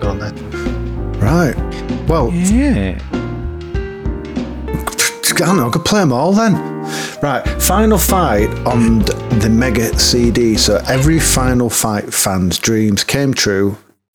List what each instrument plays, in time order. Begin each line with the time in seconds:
0.02 upright bass D2, grand piano F3 C4 D4 G#4, hollow-body jazz guitar G#4, kick, ride
0.35 snare
0.52 hollow-body jazz guitar F4, ride
0.65 upright bass A#1, snare, hi-hat pedal, ride
0.85 snare
0.94 upright bass G#1, grand piano F3 B3 D4
0.98 grand piano G4
1.14 ride
1.27 upright bass G1, kick, ride
1.55 grand piano F3 B3 D4 G4, kick
1.78 ride
1.89 upright bass B1, snare, hi-hat pedal, ride
2.08 kick
2.20 kick
2.39 muted upright bass stroke, snare, ride
2.51 upright bass C2, kick, ride
2.99 ride
3.10 upright bass A#1, grand piano D#3 A#3 D4, hollow-body jazz guitar F4, snare, hi-hat pedal, ride
3.14 grand piano F4
3.43 upright bass D#2
3.61 ride
3.74 upright bass D2, hollow-body jazz guitar G4, kick, ride
4.03 grand piano A#3 D4 D#4 F4, kick
4.25 ride
4.36 upright bass C2, snare, hi-hat pedal, ride
4.68 hollow-body jazz guitar A4
4.86 muted upright bass stroke, ride
4.99 hollow-body jazz guitar A#4
5.28 grand piano D#3 A#3 D4 F4
5.49 hollow-body jazz guitar C5
6.51 grand piano D#3 A#3 D4 A#5
6.55 grand piano G4
6.84 grand piano G5
7.15 grand piano D#5
7.44 upright bass C2, grand piano D#3 A#3 D4 F4, hollow-body jazz guitar D5, kick, ride
7.94 ride
8.07 upright bass D2, hollow-body jazz guitar C5, snare, hi-hat pedal, ride
8.28 snare
8.37 upright bass A#1, grand piano F3 A#3 C#4, hollow-body jazz guitar A#4, kick
8.42 grand piano G4
8.56 ride
8.69 upright bass A1, hollow-body jazz guitar A4, ride
8.88 kick
9.00 grand piano F3 A3 C#4 G4, kick, snare
9.20 ride
9.30 upright bass C#2, hollow-body jazz guitar G4, snare, hi-hat pedal, ride
9.58 hollow-body jazz guitar E4
9.63 hollow-body jazz guitar F4
9.82 muted upright bass stroke, snare, ride
9.92 upright bass D2, grand piano F3 C4 D4, kick, ride
9.96 grand piano G#4
10.24 kick, snare
10.41 ride
10.55 upright bass C2, snare, hi-hat pedal, ride
10.74 snare
11.03 kick, ride
11.15 upright bass G1, grand piano F3 B3 D4, ride
11.19 grand piano G4
11.48 kick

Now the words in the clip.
good on there too. right. Well, Yeah. I don't know, I could play them all then. Right, Final Fight on the Mega CD. So every Final Fight fan's dreams came true